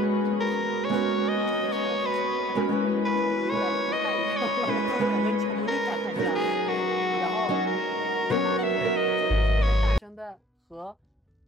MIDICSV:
0, 0, Header, 1, 4, 480
1, 0, Start_track
1, 0, Key_signature, 5, "minor"
1, 0, Tempo, 659341
1, 290, Time_signature, 4, 2, 24, 8
1, 7265, End_track
2, 0, Start_track
2, 0, Title_t, "Soprano saxophone"
2, 0, Program_c, 0, 64
2, 294, Note_on_c, 0, 70, 88
2, 615, Note_on_c, 0, 73, 87
2, 626, Note_off_c, 0, 70, 0
2, 935, Note_on_c, 0, 75, 96
2, 946, Note_off_c, 0, 73, 0
2, 1217, Note_off_c, 0, 75, 0
2, 1217, Note_on_c, 0, 75, 62
2, 1251, Note_on_c, 0, 73, 98
2, 1262, Note_off_c, 0, 75, 0
2, 1499, Note_on_c, 0, 71, 82
2, 1510, Note_off_c, 0, 73, 0
2, 1974, Note_off_c, 0, 71, 0
2, 2222, Note_on_c, 0, 71, 88
2, 2545, Note_on_c, 0, 73, 84
2, 2556, Note_off_c, 0, 71, 0
2, 2857, Note_on_c, 0, 75, 99
2, 2868, Note_off_c, 0, 73, 0
2, 3177, Note_on_c, 0, 73, 93
2, 3188, Note_off_c, 0, 75, 0
2, 3419, Note_on_c, 0, 71, 81
2, 3430, Note_off_c, 0, 73, 0
2, 3894, Note_off_c, 0, 71, 0
2, 4134, Note_on_c, 0, 70, 108
2, 4430, Note_off_c, 0, 70, 0
2, 4513, Note_on_c, 0, 70, 83
2, 4607, Note_off_c, 0, 70, 0
2, 4622, Note_on_c, 0, 68, 92
2, 4864, Note_on_c, 0, 66, 89
2, 4875, Note_off_c, 0, 68, 0
2, 5577, Note_off_c, 0, 66, 0
2, 5583, Note_on_c, 0, 70, 84
2, 6051, Note_on_c, 0, 73, 95
2, 6062, Note_off_c, 0, 70, 0
2, 6245, Note_off_c, 0, 73, 0
2, 6251, Note_on_c, 0, 78, 69
2, 6285, Note_on_c, 0, 76, 90
2, 6296, Note_off_c, 0, 78, 0
2, 6526, Note_on_c, 0, 75, 96
2, 6537, Note_off_c, 0, 76, 0
2, 7007, Note_on_c, 0, 73, 101
2, 7018, Note_off_c, 0, 75, 0
2, 7265, Note_off_c, 0, 73, 0
2, 7265, End_track
3, 0, Start_track
3, 0, Title_t, "Nylon-string guitar"
3, 0, Program_c, 1, 24
3, 0, Note_on_c, 1, 56, 87
3, 0, Note_on_c, 1, 59, 81
3, 0, Note_on_c, 1, 61, 83
3, 0, Note_on_c, 1, 66, 78
3, 0, Note_on_c, 1, 68, 92
3, 626, Note_off_c, 1, 56, 0
3, 629, Note_off_c, 1, 59, 0
3, 632, Note_off_c, 1, 61, 0
3, 636, Note_off_c, 1, 66, 0
3, 640, Note_off_c, 1, 68, 0
3, 651, Note_on_c, 1, 56, 85
3, 656, Note_on_c, 1, 59, 77
3, 665, Note_on_c, 1, 61, 76
3, 675, Note_on_c, 1, 66, 76
3, 681, Note_on_c, 1, 71, 93
3, 1826, Note_off_c, 1, 56, 0
3, 1828, Note_off_c, 1, 59, 0
3, 1833, Note_off_c, 1, 61, 0
3, 1838, Note_off_c, 1, 66, 0
3, 1840, Note_off_c, 1, 71, 0
3, 1858, Note_on_c, 1, 56, 78
3, 1861, Note_on_c, 1, 59, 79
3, 1867, Note_on_c, 1, 61, 80
3, 1869, Note_on_c, 1, 66, 75
3, 1872, Note_on_c, 1, 70, 88
3, 1942, Note_off_c, 1, 56, 0
3, 1942, Note_off_c, 1, 59, 0
3, 1946, Note_off_c, 1, 61, 0
3, 1946, Note_off_c, 1, 66, 0
3, 1949, Note_off_c, 1, 70, 0
3, 1957, Note_on_c, 1, 56, 79
3, 1965, Note_on_c, 1, 61, 72
3, 1975, Note_on_c, 1, 64, 73
3, 1986, Note_on_c, 1, 71, 84
3, 2545, Note_off_c, 1, 56, 0
3, 2550, Note_off_c, 1, 61, 0
3, 2555, Note_off_c, 1, 64, 0
3, 2560, Note_off_c, 1, 71, 0
3, 2560, Note_on_c, 1, 56, 63
3, 2571, Note_on_c, 1, 61, 59
3, 2585, Note_on_c, 1, 64, 58
3, 2595, Note_on_c, 1, 71, 70
3, 3373, Note_off_c, 1, 56, 0
3, 3378, Note_off_c, 1, 61, 0
3, 3385, Note_off_c, 1, 64, 0
3, 3390, Note_off_c, 1, 71, 0
3, 3399, Note_on_c, 1, 56, 72
3, 3402, Note_on_c, 1, 61, 65
3, 3405, Note_on_c, 1, 64, 65
3, 3411, Note_on_c, 1, 70, 75
3, 3535, Note_off_c, 1, 56, 0
3, 3536, Note_off_c, 1, 61, 0
3, 3538, Note_off_c, 1, 64, 0
3, 3541, Note_off_c, 1, 70, 0
3, 3636, Note_on_c, 1, 56, 95
3, 3640, Note_on_c, 1, 61, 82
3, 3645, Note_on_c, 1, 64, 82
3, 3651, Note_on_c, 1, 71, 98
3, 4110, Note_off_c, 1, 56, 0
3, 4112, Note_off_c, 1, 61, 0
3, 4115, Note_off_c, 1, 64, 0
3, 4118, Note_off_c, 1, 71, 0
3, 4482, Note_on_c, 1, 54, 84
3, 4491, Note_on_c, 1, 61, 82
3, 4504, Note_on_c, 1, 63, 73
3, 4510, Note_on_c, 1, 70, 97
3, 5426, Note_off_c, 1, 54, 0
3, 5431, Note_off_c, 1, 61, 0
3, 5437, Note_off_c, 1, 63, 0
3, 5440, Note_off_c, 1, 70, 0
3, 5451, Note_on_c, 1, 54, 77
3, 5455, Note_on_c, 1, 61, 71
3, 5459, Note_on_c, 1, 63, 69
3, 5465, Note_on_c, 1, 75, 84
3, 5638, Note_off_c, 1, 54, 0
3, 5639, Note_off_c, 1, 61, 0
3, 5642, Note_off_c, 1, 63, 0
3, 5645, Note_off_c, 1, 75, 0
3, 6042, Note_on_c, 1, 54, 97
3, 6048, Note_on_c, 1, 59, 87
3, 6053, Note_on_c, 1, 61, 90
3, 6056, Note_on_c, 1, 70, 100
3, 6366, Note_off_c, 1, 54, 0
3, 6369, Note_off_c, 1, 59, 0
3, 6372, Note_off_c, 1, 61, 0
3, 6374, Note_off_c, 1, 70, 0
3, 6411, Note_on_c, 1, 54, 71
3, 6421, Note_on_c, 1, 59, 67
3, 6429, Note_on_c, 1, 61, 66
3, 6442, Note_on_c, 1, 70, 79
3, 7218, Note_off_c, 1, 54, 0
3, 7223, Note_off_c, 1, 59, 0
3, 7227, Note_off_c, 1, 61, 0
3, 7234, Note_off_c, 1, 70, 0
3, 7265, End_track
4, 0, Start_track
4, 0, Title_t, "Sub bass"
4, 0, Program_c, 2, 38
4, 6770, Note_on_c, 2, 32, 98
4, 7265, Note_off_c, 2, 32, 0
4, 7265, End_track
0, 0, End_of_file